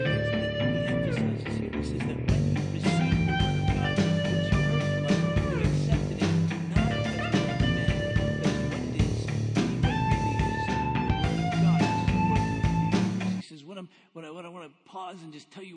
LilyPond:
<<
  \new Staff \with { instrumentName = "Electric slide guitar" } { \time 4/4 \key g \major \tempo 4 = 107 d''2 r2 | r4 f''16 g''8 g''4 d''4~ d''16 | d''2 r2 | f''16 d''16 f''16 f''16 d''16 f''16 d''2 r8 |
r4. a''2 a''16 g''16 | f''8 f''8 a''2 r4 | }
  \new Staff \with { instrumentName = "Overdriven electric guitar" } { \clef bass \time 4/4 \key g \major <d, a,>8 <d, a,>8 <d, b,>8 <d, b,>8 <d, a,>8 <d, a,>8 <d, b,>8 <d, b,>8 | <g, d>8 <g, d>8 <g, e>8 <g, e>8 <g, d>8 <g, d>8 <g, e>8 <g, e>8 | <g, d>8 <g, d>8 <g, e>8 <g, e>8 <g, d>8 <g, d>8 <g, e>8 <g, e>8 | <d, a,>8 <d, a,>8 <d, b,>8 <d, b,>8 <d, a,>8 <d, a,>8 <d, b,>8 <d, b,>8 |
<d, a,>8 <d, a,>8 <d, b,>8 <d, b,>8 <d, a,>8 <d, a,>8 <d, b,>8 <d, b,>8 | <a, e>8 <a, e>8 <a, fis>8 <a, fis>8 <a, e>8 <a, e>8 <a, fis>8 <a, fis>8 | }
  \new Staff \with { instrumentName = "Tuba" } { \clef bass \time 4/4 \key g \major d,,8 d,,8 a,,8 a,,8 d,,8 d,,8 d,8 d,,8 | g,,8 g,,8 d,,8 d,8 g,,8 g,,8 g,8 g,,8 | g,,8 g,,8 d,,8 d,8 g,,8 g,,8 g,8 r8 | d,,8 d,,8 a,,8 a,,8 d,,8 d,,8 d,8 d,,8 |
d,,8 d,,8 a,,8 a,,8 d,,8 d,,8 d,8 b,,8 | a,,8 a,,8 e,,8 e,8 a,,8 a,,8 a,8 r8 | }
  \new DrumStaff \with { instrumentName = "Drums" } \drummode { \time 4/4 r4 r4 r4 r4 | <hho bd>8 hho8 <hho sn>8 <hho bd>8 <hho bd>8 <hho bd>8 <hho sn>8 hho8 | <hho bd>8 hho8 <hho sn>8 <hho bd>8 <hho bd>8 <hho bd>8 <hho sn>8 hho8 | <hho bd>8 hho8 <hho sn>16 sn16 <hho bd>8 <hho bd>8 <hho bd>8 <hho sn>8 hho8 |
<hho bd>8 hho8 <hho sn>8 <hho bd>8 <hho bd>8 <hho bd>8 sn8 toml16 bd16 | <hho bd>8 hho8 <hho sn>16 sn16 <hho bd>8 <hho bd>8 <hho bd>8 <hho sn>8 hho8 | }
>>